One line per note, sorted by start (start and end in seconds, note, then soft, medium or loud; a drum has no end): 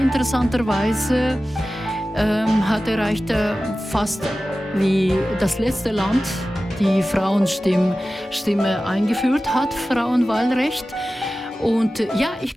0.00 0.59 D2 medium
0.00 0.39 D3 medium
0.00 0.41 A3 medium
0.00 0.42 D4 medium
0.00 0.43 E4 medium
0.00 0.12 G5 loud
0.09 0.39 D3 medium
0.09 0.39 A3 medium
0.09 0.65 A5 medium
0.09 closed hi-hat medium
0.41 0.70 D3 medium
0.41 0.71 A3 medium
0.41 0.71 D4 medium
0.41 0.70 E4 medium
0.41 kick medium
0.41 closed hi-hat medium
0.68 1.59 D2 medium
0.68 1.28 E4 medium
0.68 1.60 A5 loud
0.68 snare loud
0.68 closed hi-hat medium
0.72 1.30 D3 medium
0.72 1.32 A3 medium
0.72 1.30 D4 medium
1.00 closed hi-hat medium
1.29 1.56 D3 medium
1.29 1.59 A3 soft
1.29 1.60 D4 soft
1.29 1.59 E4 soft
1.29 closed hi-hat medium
1.55 2.35 A1 loud
1.55 2.17 A2 medium
1.55 2.16 E3 medium
1.55 1.87 G5 loud
1.55 kick loud
1.55 closed hi-hat medium
1.60 1.87 A3 medium
1.60 2.18 B3 medium
1.60 2.18 C#4 medium
1.60 2.18 E4 medium
1.86 2.15 A2 medium
1.86 2.15 E3 medium
1.86 2.42 A5 loud
1.86 closed hi-hat medium
2.18 2.44 A2 medium
2.18 2.47 E3 medium
2.18 2.48 B3 medium
2.18 2.47 C#4 medium
2.18 2.46 E4 medium
2.18 kick medium
2.18 closed hi-hat medium
2.45 3.35 A1 medium
2.45 3.07 E3 medium
2.45 3.04 A3 medium
2.45 3.06 B3 medium
2.45 3.06 C#4 medium
2.45 3.05 E4 medium
2.45 3.30 A5 medium
2.45 snare loud
2.45 closed hi-hat medium
2.50 3.07 A2 medium
2.76 closed hi-hat medium
3.05 3.32 A2 medium
3.05 3.32 E3 medium
3.05 3.36 C#4 soft
3.05 3.35 E4 soft
3.05 closed hi-hat medium
3.09 3.35 B3 soft
3.32 4.11 G1 medium
3.32 3.91 G3 medium
3.32 3.92 A3 medium
3.32 3.60 D5 medium
3.32 kick loud
3.32 closed hi-hat medium
3.36 3.94 D4 medium
3.36 3.94 G4 medium
3.61 3.90 G3 medium
3.61 3.91 A3 medium
3.61 4.17 E5 medium
3.61 closed hi-hat medium
3.93 4.22 G3 medium
3.93 4.22 A3 medium
3.93 4.22 D4 medium
3.93 4.21 G4 medium
3.93 kick medium
3.93 closed hi-hat medium
4.20 5.10 G1 medium
4.20 4.80 D4 medium
4.20 4.78 G4 medium
4.20 4.51 D5 medium
4.20 snare loud
4.20 closed hi-hat medium
4.24 4.82 G3 medium
4.24 4.82 A3 medium
4.49 4.81 C#5 medium
4.49 closed hi-hat medium
4.78 5.08 G3 medium
4.78 5.10 D4 soft
4.78 5.10 G4 medium
4.78 5.10 B4 medium
4.78 closed hi-hat medium
4.83 5.11 A3 soft
5.08 5.86 A#1 loud
5.08 5.68 A#2 medium
5.08 5.67 F3 medium
5.08 5.67 A#3 medium
5.08 5.68 C4 medium
5.08 6.22 C5 medium
5.08 kick medium
5.08 closed hi-hat medium
5.12 5.69 F4 medium
5.38 5.66 A#2 medium
5.38 5.66 F3 medium
5.38 closed hi-hat medium
5.68 5.95 A#2 medium
5.68 5.97 F3 medium
5.68 5.97 A#3 medium
5.68 5.96 C4 medium
5.68 5.96 F4 medium
5.68 kick medium
5.68 closed hi-hat medium
5.96 6.74 A#1 medium
5.96 6.57 A#2 medium
5.96 6.57 F3 medium
5.96 6.56 A#3 medium
5.96 6.56 C4 medium
5.96 6.54 F4 medium
5.96 snare medium
6.11 snare medium
6.26 high tom medium
6.41 mid tom medium
6.55 6.82 A#2 medium
6.55 6.83 F3 medium
6.55 6.85 A#3 soft
6.55 6.85 C4 soft
6.55 6.85 F4 medium
6.55 mid tom medium
6.70 floor tom medium
6.83 7.12 D3 medium
6.83 7.13 A3 medium
6.83 7.14 C#4 medium
6.83 7.15 F#4 medium
6.83 7.45 D5 loud
7.13 7.29 D3 medium
7.13 7.29 A3 medium
7.13 7.28 C#4 medium
7.13 7.26 F#4 medium
7.28 7.59 A3 soft
7.28 7.58 C#4 medium
7.28 7.56 F#4 medium
7.41 7.62 C#5 medium
7.57 7.71 A3 soft
7.57 7.72 C#4 soft
7.57 7.72 F#4 medium
7.64 7.72 C#5 medium
7.70 8.00 D3 medium
7.70 8.01 A3 medium
7.70 8.02 C#4 medium
7.70 8.03 F#4 medium
7.70 8.62 D5 medium
8.01 8.16 D3 medium
8.01 8.16 A3 medium
8.01 8.15 C#4 medium
8.01 8.14 F#4 medium
8.15 8.46 A3 medium
8.15 8.45 C#4 medium
8.15 8.44 F#4 medium
8.45 8.61 A3 soft
8.45 8.61 C#4 medium
8.45 8.60 F#4 medium
8.59 8.90 A2 medium
8.59 8.87 E3 medium
8.59 8.89 B3 medium
8.59 8.89 C#4 medium
8.59 8.90 E4 medium
8.59 9.13 E5 loud
8.88 9.04 E3 medium
8.88 9.04 B3 medium
8.88 9.04 C#4 medium
8.88 9.02 E4 medium
9.03 9.34 B3 soft
9.03 9.33 C#4 medium
9.03 9.31 E4 medium
9.10 9.18 F#5 medium
9.17 9.48 G5 loud
9.32 9.47 B3 soft
9.32 9.47 C#4 soft
9.32 9.47 E4 medium
9.46 9.77 A2 medium
9.46 9.75 E3 medium
9.46 9.76 B3 medium
9.46 9.77 C#4 medium
9.46 9.78 E4 loud
9.46 10.09 A5 loud
9.76 9.91 E3 medium
9.76 9.92 B3 medium
9.76 9.91 C#4 medium
9.76 9.89 E4 medium
9.90 10.21 B3 soft
9.90 10.20 C#4 medium
9.90 10.18 E4 medium
10.19 10.34 B3 soft
10.19 10.35 C#4 medium
10.19 10.35 E4 medium
10.34 10.62 G3 medium
10.34 10.64 B3 medium
10.34 10.64 D4 medium
10.34 10.65 F#4 medium
10.34 10.91 F#5 loud
10.64 10.79 G3 medium
10.64 10.79 B3 medium
10.64 10.79 D4 medium
10.64 10.77 F#4 medium
10.79 11.09 B3 medium
10.79 11.08 D4 medium
10.79 11.06 F#4 medium
10.92 11.23 F#5 loud
11.08 11.22 B3 soft
11.08 11.23 D4 medium
11.08 11.23 F#4 medium
11.21 11.50 G3 medium
11.21 11.51 B3 medium
11.21 11.52 D4 medium
11.21 11.53 F#4 medium
11.21 12.05 G5 loud
11.51 11.66 G3 medium
11.51 11.67 B3 medium
11.51 11.66 D4 medium
11.51 11.65 F#4 medium
11.66 11.96 B3 soft
11.66 11.95 D4 medium
11.66 11.93 F#4 medium
11.95 12.10 B3 soft
11.95 12.10 D4 medium
11.95 12.10 F#4 medium
12.09 12.39 C3 medium
12.09 12.37 E3 medium
12.09 12.39 G3 medium
12.09 12.39 D4 medium
12.09 12.40 G4 medium
12.09 12.45 E5 medium
12.39 12.45 E3 medium
12.39 12.45 G3 medium
12.39 12.45 D4 medium
12.39 12.45 G4 medium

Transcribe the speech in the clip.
interessanterweise ähm, hat erreicht äh, fast wie das letzte Land die Frauenstimme Stimme eingeführt hat, Frauenwahlrecht. Und äh, ja, ich